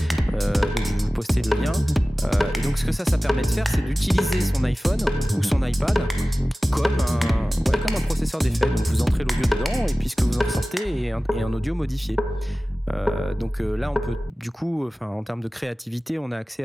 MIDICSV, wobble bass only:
0, 0, Header, 1, 2, 480
1, 0, Start_track
1, 0, Tempo, 444444
1, 198, Time_signature, 4, 2, 24, 8
1, 15443, End_track
2, 0, Start_track
2, 0, Title_t, "Wobble bass"
2, 0, Program_c, 0, 39
2, 0, Note_on_c, 0, 39, 89
2, 164, Note_off_c, 0, 39, 0
2, 197, Note_on_c, 0, 27, 100
2, 543, Note_off_c, 0, 27, 0
2, 591, Note_on_c, 0, 27, 86
2, 1263, Note_off_c, 0, 27, 0
2, 1397, Note_on_c, 0, 34, 104
2, 1851, Note_off_c, 0, 34, 0
2, 1879, Note_on_c, 0, 38, 90
2, 2085, Note_off_c, 0, 38, 0
2, 2117, Note_on_c, 0, 26, 102
2, 2464, Note_off_c, 0, 26, 0
2, 2512, Note_on_c, 0, 26, 89
2, 3184, Note_off_c, 0, 26, 0
2, 3316, Note_on_c, 0, 33, 105
2, 3704, Note_off_c, 0, 33, 0
2, 3710, Note_on_c, 0, 33, 84
2, 4010, Note_off_c, 0, 33, 0
2, 4036, Note_on_c, 0, 31, 101
2, 4383, Note_off_c, 0, 31, 0
2, 4430, Note_on_c, 0, 31, 86
2, 5103, Note_off_c, 0, 31, 0
2, 5237, Note_on_c, 0, 26, 105
2, 5690, Note_off_c, 0, 26, 0
2, 5717, Note_on_c, 0, 43, 91
2, 5924, Note_off_c, 0, 43, 0
2, 5956, Note_on_c, 0, 29, 101
2, 6303, Note_off_c, 0, 29, 0
2, 6350, Note_on_c, 0, 29, 90
2, 7023, Note_off_c, 0, 29, 0
2, 7157, Note_on_c, 0, 36, 104
2, 7610, Note_off_c, 0, 36, 0
2, 7638, Note_on_c, 0, 39, 87
2, 7844, Note_off_c, 0, 39, 0
2, 7877, Note_on_c, 0, 27, 103
2, 8224, Note_off_c, 0, 27, 0
2, 8271, Note_on_c, 0, 27, 90
2, 8943, Note_off_c, 0, 27, 0
2, 9077, Note_on_c, 0, 34, 101
2, 9530, Note_off_c, 0, 34, 0
2, 9560, Note_on_c, 0, 38, 90
2, 9765, Note_off_c, 0, 38, 0
2, 9797, Note_on_c, 0, 26, 102
2, 10144, Note_off_c, 0, 26, 0
2, 10191, Note_on_c, 0, 26, 91
2, 10864, Note_off_c, 0, 26, 0
2, 10997, Note_on_c, 0, 33, 100
2, 11343, Note_off_c, 0, 33, 0
2, 11390, Note_on_c, 0, 36, 87
2, 11460, Note_off_c, 0, 36, 0
2, 11715, Note_on_c, 0, 31, 88
2, 13619, Note_off_c, 0, 31, 0
2, 13636, Note_on_c, 0, 29, 88
2, 15299, Note_off_c, 0, 29, 0
2, 15316, Note_on_c, 0, 27, 86
2, 15443, Note_off_c, 0, 27, 0
2, 15443, End_track
0, 0, End_of_file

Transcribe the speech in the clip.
Euh, donc je vais vous poster le lien. Euh, et donc ce que ça, ça permet de faire, c'est d'utiliser son iPhone ou son iPad comme un, ouais, comme un processeur d'effets. Donc vous entrez l'audio dedans et puis ce que vous en ressortez est un, un audio modifié. Euh, donc là, on peut du coup, enfin en termes de créativité, on a accès